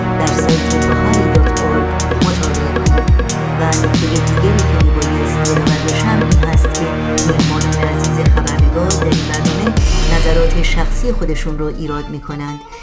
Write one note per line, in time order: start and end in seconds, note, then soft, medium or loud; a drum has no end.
0.00 9.73 D#2 medium
0.00 9.73 A#2 medium
0.00 3.06 F#3 medium
0.00 1.65 A#3 loud
0.00 1.65 D#4 medium
0.00 1.65 F#4 loud
0.27 closed hi-hat medium
0.39 cross-stick soft
0.49 snare loud
0.70 closed hi-hat medium
0.82 closed hi-hat soft
0.92 cross-stick soft
1.14 closed hi-hat medium
1.35 kick loud
1.46 cross-stick medium
1.57 closed hi-hat medium
1.68 1.80 A#3 medium
1.68 1.80 D#4 medium
1.68 1.80 F#4 loud
2.00 closed hi-hat medium
2.11 cross-stick medium
2.22 snare loud
2.43 closed hi-hat medium
2.54 closed hi-hat soft
2.76 cross-stick medium
2.86 2.99 A#3 medium
2.86 2.99 D#4 medium
2.86 2.99 F#4 medium
2.86 kick loud
2.86 closed hi-hat medium
2.98 cross-stick medium
3.08 9.73 D#3 medium
3.08 kick loud
3.19 cross-stick medium
3.29 closed hi-hat medium
3.73 open hi-hat medium
3.84 cross-stick medium
3.94 snare loud
4.16 closed hi-hat medium
4.27 closed hi-hat soft
4.37 cross-stick medium
4.59 closed hi-hat medium
4.80 kick loud
5.02 closed hi-hat medium
5.45 open hi-hat loud
5.57 cross-stick medium
5.67 snare loud
5.88 closed hi-hat medium
6.00 closed hi-hat soft
6.21 cross-stick medium
6.32 kick loud
6.32 closed hi-hat medium
6.43 cross-stick medium
6.53 kick loud
6.64 cross-stick medium
6.75 closed hi-hat medium
7.18 open hi-hat loud
7.29 cross-stick medium
7.39 snare loud
7.61 closed hi-hat medium
7.72 closed hi-hat soft
7.83 cross-stick medium
8.04 closed hi-hat medium
8.26 kick loud
8.37 cross-stick medium
8.47 closed hi-hat medium
8.59 kick medium
8.90 open hi-hat loud
9.02 cross-stick soft
9.12 snare loud
9.34 closed hi-hat medium
9.45 snare soft
9.45 closed hi-hat soft
9.67 cross-stick medium
9.77 9.97 D#3 medium
9.77 9.97 A#3 medium
9.77 9.97 F#4 medium
9.77 kick loud
9.77 crash medium
9.77 impact medium